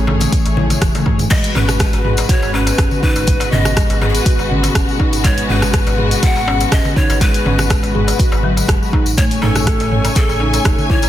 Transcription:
Already playing: A1 C#3 A3 G#4
0.07 E3 A3 G#4 C#5, mid tom, darbuka tek, high conga
0.20 closed hi-hat, tambourine, darbuka ka, high conga, low conga
0.32 E3, kick, closed hi-hat, tambourine, low conga
0.46 A1, closed hi-hat, tambourine, darbuka tek
0.57 E4, high tom, high conga, darbuka dum
0.70 closed hi-hat, tambourine, darbuka ka, high conga, low conga
0.81 E1 E3, kick, cross-stick, closed hi-hat, mid tom, tambourine
0.95 A3, closed hi-hat, mid tom, tambourine, high conga, darbuka tek
1.06 E3 A3 G#4 C#5, kick, mid tom, darbuka ka
1.19 A2, closed hi-hat, mid tom, tambourine
1.31 B2 G#3 F#4 B4 D#5, kick, closed hi-hat, crash, darbuka tek
1.44 closed hi-hat, tambourine
1.55 G#1 C#4 B4, mid tom, darbuka tek
1.69 cross-stick, mid tom, tambourine
1.79 G#3 B4, kick, cross-stick, closed hi-hat, tambourine
1.93 G#1, closed hi-hat, tambourine, darbuka tek
2.04 G#3 F#4 G#4 B4, mid tom
2.17 closed hi-hat, tambourine, darbuka tek
2.29 F#4 C#5, kick, closed hi-hat, tambourine
2.42 G#1, tambourine, darbuka ka
2.54 C#4 B4, darbuka tek
2.66 closed hi-hat, tambourine, darbuka ka
2.78 F#1, kick, cross-stick, closed hi-hat, darbuka tek
2.91 tambourine, darbuka dum
3.03 D#4 B4, kick
3.16 G#1, closed hi-hat, tambourine, darbuka ka, darbuka tek
3.27 G#3 F#4 B4, kick, closed hi-hat, tambourine
3.40 closed hi-hat, tambourine, darbuka tek
3.52 G#1 C#4 D#5, mid tom, darbuka dum
3.65 cross-stick, mid tom, tambourine
3.76 G#3, kick, cross-stick, closed hi-hat, tambourine, darbuka tek
3.90 G#1, closed hi-hat, tambourine, darbuka ka
4.01 G#3 F#4 G#4 B4, mid tom, darbuka tek
4.09 G#4
4.15 B4, closed hi-hat, tambourine
4.26 F#4, kick, closed hi-hat, tambourine
4.39 G#1, tambourine, darbuka tek
4.50 C#4, darbuka dum
4.63 closed hi-hat, tambourine, darbuka ka, darbuka tek
4.75 F#1 C#4, kick, cross-stick, closed hi-hat, tambourine
4.89 tambourine
5.00 D#4, kick, darbuka ka, darbuka tek
5.13 G#1, closed hi-hat, tambourine
5.24 G#3 F#4 B4 C#5, kick, closed hi-hat, tambourine, darbuka tek
5.37 closed hi-hat, tambourine
5.49 G#1 C#4 B4, mid tom
5.62 cross-stick, mid tom, tambourine, darbuka tek
5.73 G#3, kick, cross-stick, closed hi-hat, tambourine
5.86 G#1, closed hi-hat, tambourine, darbuka tek
5.98 G#3 F#4 G#4 B4, mid tom
6.11 closed hi-hat, tambourine
6.23 F#4 F#5, kick, closed hi-hat, tambourine, darbuka tek
6.36 G#1, tambourine, darbuka ka
6.47 C#4, darbuka tek
6.60 closed hi-hat, tambourine, darbuka ka
6.72 F#1 C#4 D#5, kick, cross-stick, closed hi-hat, tambourine
6.85 tambourine, darbuka tek, darbuka dum
6.96 D#4 C#5, kick
7.10 G#1, closed hi-hat, tambourine, darbuka ka, darbuka tek
7.21 G#3 B4, kick, closed hi-hat, tambourine
7.34 closed hi-hat, tambourine
7.45 G#1 C#4, mid tom, darbuka tek, darbuka dum
7.59 cross-stick, mid tom, tambourine
7.70 G#3, kick, cross-stick, closed hi-hat, tambourine, darbuka tek
7.83 G#1, closed hi-hat, tambourine, darbuka ka
7.95 G#3 F#4 G#4 B4, mid tom
8.08 closed hi-hat, tambourine, darbuka ka, darbuka tek
8.19 F#4, kick, closed hi-hat, tambourine
8.32 G#1, tambourine, darbuka tek
8.43 F#3, darbuka dum
8.57 closed hi-hat, tambourine, darbuka ka
8.68 F#1 G#3, kick, cross-stick, closed hi-hat, tambourine, darbuka tek
8.83 tambourine
8.93 G#3 D#4 F#4 B4, kick, darbuka ka, darbuka tek
9.06 A1, closed hi-hat, tambourine
9.17 C#3 A3 C#5 G#5, kick, closed hi-hat, tambourine, darbuka tek
9.31 closed hi-hat, tambourine
9.42 A1 D#4 A4, mid tom, darbuka tek
9.55 cross-stick, mid tom, tambourine
9.67 A3, kick, cross-stick, closed hi-hat
9.80 A1, closed hi-hat, tambourine, darbuka tek
9.92 A3 A4 C#5 G#5, mid tom
10.05 closed hi-hat, tambourine, darbuka tek
10.15 G#4 A4, kick, closed hi-hat, tambourine
10.29 A1, tambourine, darbuka ka
10.40 D#4, darbuka tek
10.53 closed hi-hat, tambourine, darbuka ka
10.65 E1 D#4, kick, cross-stick, closed hi-hat, darbuka tek
10.78 tambourine, darbuka dum
10.90 E4 C#5, kick
11.02 A1, closed hi-hat, tambourine, darbuka ka, darbuka tek

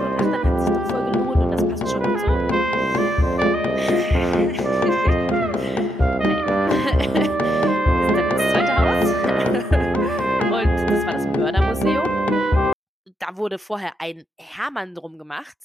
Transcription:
Already playing: C2
0.00 C5
0.19 G3 D#4 C5, davul high
0.24 B4
0.33 davul high
0.43 F2 G4, davul low
0.58 davul high
0.65 G#3 F4, davul high
0.88 C2, davul high
1.12 G#3 F4, davul high
1.25 davul high
1.35 F2, davul low
1.49 davul high
1.58 G#3 F4, davul high
1.71 davul high
1.81 C2 C5, davul high
1.94 davul high
2.00 B4
2.04 G#3 F4, davul high
2.15 G#4, davul high
2.27 F2 B4, davul low
2.40 davul high
2.49 G#3 F4 C5, davul high
2.73 C2, davul high
2.95 G#3 F4 D5, davul high
3.08 davul high
3.18 F2, davul low
3.22 C5
3.33 davul high
3.38 D5, davul high
3.43 G#3 F4
3.54 D#5
3.64 C2, davul high
3.88 G#3 F4, davul high
4.00 davul high
4.11 F2, davul low
4.23 davul high
4.33 G#3, davul high
4.38 F4
4.59 C2, davul high
4.64 D5
4.82 G#3 F4, davul high
4.89 C5
4.97 davul high
5.05 F2 D#5, davul low
5.29 G#3 F4 F5, davul high
5.43 davul high
5.53 C2, davul high
5.67 davul high
5.76 G#3 F4, davul high
5.91 davul high
5.99 C2 F5, davul low
6.13 davul high
6.20 G3 D#4 D#5
6.25 davul high
6.43 G2 D5
6.48 davul high
6.69 G3 D#4 C5, davul high
6.83 davul high
6.93 C2, davul low
7.05 davul high
7.15 G3 D#4 D5, davul high
7.40 D#2, davul high
7.62 G3 D#4, davul high
7.67 C5
7.76 davul high
7.86 F2, davul low
7.98 davul high
8.07 G#3 F4, davul high
8.14 D5
8.31 C2, davul high
8.38 D#5
8.55 G#3 F4, davul high
8.60 F5
8.67 davul high
8.78 F2, davul low
8.83 D#5
8.91 davul high
9.01 G#3 F4, davul high
9.06 D5
9.14 davul high
9.24 C2 D#5, davul high
9.36 davul high
9.46 G#3 F4, davul high
9.71 F2 G#4, davul low
9.95 G#3 F4 C5, davul high
10.00 B4 C5
10.08 D5
10.18 C2 C5, davul high
10.31 davul high
10.40 G#3 F4 G#4, davul high
10.52 G4
10.62 F2 G#4, davul low
10.88 G#3 F4, davul high
11.12 C#2, davul high
11.23 davul high
11.34 G#3 F4, davul high
11.57 C2 G4, davul low
11.81 G3 D#4 C5, davul high
12.05 G2, davul high
12.18 davul high
12.28 G3 D#4 B4, davul high
12.52 C2 G4 C5, davul low
12.65 davul high

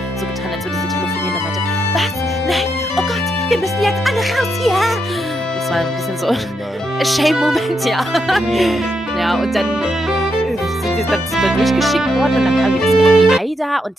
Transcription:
Already playing: C2 E4 C5
0.16 E4 G4
0.41 E4 A4
0.66 F#2 D4 A5
0.90 D4
1.15 D4 C6
1.40 G2 D4 B5
1.65 D4 A5
1.89 D4
2.14 E2 C4 C5 G5
2.40 C4
2.65 C4 C6
2.89 F2 C4 D5 B5
3.14 C4 A5
3.38 C4
3.63 G2 E4 C5 G5
4.15 F5
4.40 G2 F4 B4 E5
4.92 D5
5.18 C3 E4 C5 E5
6.73 A4
6.79 C3 G4 E5 G5
7.05 E5
7.30 B4 E5 B5
7.56 C3 A4 E5 A5
7.81 G4 E5 G5
8.05 E4 E5
8.31 D2 F4 B4 F5
8.57 B4
8.81 E4 B4 E5
9.07 D2 D4 B4 D5
9.32 C4 B4 C5
9.56 D4 B4 D5
9.81 E2 E4 C5 E5
10.07 G4 C5 G5
10.32 A4 C5 A5
10.57 E2 G4 C5 G5
10.82 F4 C5 F5
11.07 D4 C5 D5
11.32 C2 E4 E5
11.57 C4 C5 E5
11.81 D4 D5 E5
12.05 C2 C4 C5 E5
12.32 E5
12.57 E5
12.79 F#2 A4 D5 A5
13.05 D5
13.29 C5 D5 C6

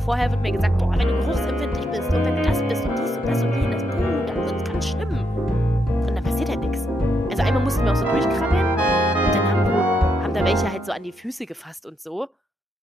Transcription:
Already playing: G#1
0.21 G1 F2 D#3 G#3 C4
0.46 G#3 C4 D#4 F4 G4
0.58 F1 F2 D#3 G#3 C4
0.95 C2 F2 D#3 G#3 C4
0.99 C3 D#3 G3 A#3
1.24 D#3 F3 G#3 C4
1.32 C#2 B2 C#3 F3 G#3 B3 C#4 D#4 F4 G#4
1.71 D#2 C#3 G#3 B3 F4
1.97 C#3 F3 G#3 B3
2.09 F2 C#3 G#3 B3 D#4 F4
2.13 F3
2.36 F3 G#3 B3 D#4
2.46 G#2 C#3 F3 G#3 B3 C#4 F4
2.51 B3
2.83 C3 E3 A#3 C4 C#4 E4 G4
2.88 E3 G3 A#3 C4
3.23 A#2 C3 E3 G3 A#3 C#4
3.50 E3 G3 A#3 C#4
3.60 G2 C3 E3 G3 A#3 C#4
3.87 E3 G3 A#3 C4
3.97 E2 C3 E3 G3 A#3 C#4
4.01 C#3 E3
4.26 C3 D#3 F3 G#3
4.35 F2 D#3 G#3 C4 D#4 F4 G4
4.73 D#2 F2 D#3 G#3 C4
5.11 G#1 F2 D#3 G#3 C4
5.36 G#3 C4 D#4 F4 G4
5.48 A#1 F2 D#3 G#3 C4
5.86 C2 C3 E3 A#3 C#4
6.24 C#2 C3 E3 A#3 C#4
6.50 A#3 C4 C#4 E4 G4
6.62 C2 C3 E3 A#3 C#4
6.87 A#3 C4 C#4 E4 G4
7.00 G#1 C3 E3 A#3 C#4
7.24 G3 A#3 C#4 F4 G4, muted upright bass stroke
7.38 G1 G2 F3 G#3 A#3 C4 C#4 F4 C5
7.63 F3 A#3 C#4 F4 G4 C#5
7.75 A#1 G2 F3 A#3 C4 C#4 D#4 F4 G#4 D#5
8.01 G3 A#3 C4 E4 G4 A#4 E5, muted upright bass stroke
8.12 C2 C3 G3 A#3 C4 E4 G4
8.38 C#4 F4 G4 A#4 F5
8.50 E2 C3 G3 A#3 E4 G4 A#4 C5 G5
8.74 C3 D#3 G#3 F4 D#5 G#5
8.79 C5
8.88 F2 D#3 G#3 C4
9.13 G#3 C4 D#4 F4 G#4 D#5
9.25 F2 G2 D#3 G#3 C4 D#4 F4 G4 G#4
9.52 G#3 C4 D#4 F4 G#4 C5 F5
9.63 F#2 E3 A#3 C#4 E4 F#4 A#4 C#5 F#5
10.01 D#2 F#2 E3 A#3 C#4
10.26 G#3 C4 D#4 F4 G4
10.38 F1 F2 C3 D#3 G#3 C4 D#4 F4 G4 G#4 C5 F5

